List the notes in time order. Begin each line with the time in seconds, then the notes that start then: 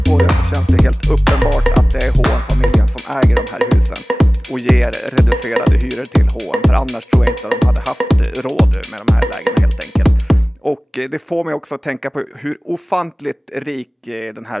0.05 F2, open hi-hat, shaker
0.20 cross-stick, closed hi-hat, shaker
0.30 kick, clap, closed hi-hat, shaker
0.44 closed hi-hat, shaker
0.54 open hi-hat, shaker
0.69 F2, closed hi-hat, shaker
0.79 G1, kick, closed hi-hat, shaker
0.93 closed hi-hat, shaker
1.03 G1, open hi-hat, shaker
1.17 closed hi-hat, shaker
1.27 kick, clap, closed hi-hat, shaker
1.42 D1, cross-stick, closed hi-hat, shaker
1.52 open hi-hat, shaker
1.66 cross-stick, closed hi-hat, shaker
1.76 kick, closed hi-hat, shaker
1.90 closed hi-hat, shaker
2.01 A#1, open hi-hat, shaker
2.15 F1, closed hi-hat, shaker
2.25 kick, clap, closed hi-hat, shaker
2.39 closed hi-hat, shaker
2.50 G1, open hi-hat, shaker
2.64 cross-stick, closed hi-hat, shaker
2.74 kick, closed hi-hat
2.88 closed hi-hat
2.98 open hi-hat
3.12 closed hi-hat
3.23 kick, closed hi-hat
3.37 cross-stick, closed hi-hat
3.47 open hi-hat
3.61 cross-stick, closed hi-hat
3.71 kick, closed hi-hat
3.85 closed hi-hat
3.96 open hi-hat
4.10 cross-stick, closed hi-hat
4.20 kick, closed hi-hat
4.34 closed hi-hat
4.45 open hi-hat
4.59 closed hi-hat
4.69 kick, closed hi-hat
4.83 closed hi-hat
4.93 open hi-hat
5.08 closed hi-hat
5.18 kick, closed hi-hat
5.32 cross-stick, closed hi-hat
5.42 open hi-hat
5.56 cross-stick, closed hi-hat
5.66 kick, closed hi-hat
5.81 closed hi-hat
5.91 open hi-hat
6.05 closed hi-hat
6.15 kick, closed hi-hat
6.29 closed hi-hat
6.40 open hi-hat
6.54 cross-stick, closed hi-hat
6.64 kick, closed hi-hat
6.78 closed hi-hat
6.89 open hi-hat
7.03 closed hi-hat
7.13 kick, closed hi-hat
7.27 cross-stick, closed hi-hat
7.37 open hi-hat
7.51 cross-stick, closed hi-hat
7.62 kick, closed hi-hat
7.76 closed hi-hat
7.86 open hi-hat
8.00 cross-stick, closed hi-hat
8.11 kick, closed hi-hat
8.25 closed hi-hat
8.35 open hi-hat
8.49 closed hi-hat
8.59 kick, closed hi-hat
8.73 closed hi-hat
8.84 open hi-hat
8.98 closed hi-hat
9.08 kick, closed hi-hat
9.22 cross-stick, closed hi-hat
9.32 open hi-hat
9.47 cross-stick, closed hi-hat
9.57 kick, closed hi-hat
9.71 closed hi-hat
9.81 open hi-hat
9.95 kick, closed hi-hat
10.06 kick, closed hi-hat
10.20 closed hi-hat
10.30 kick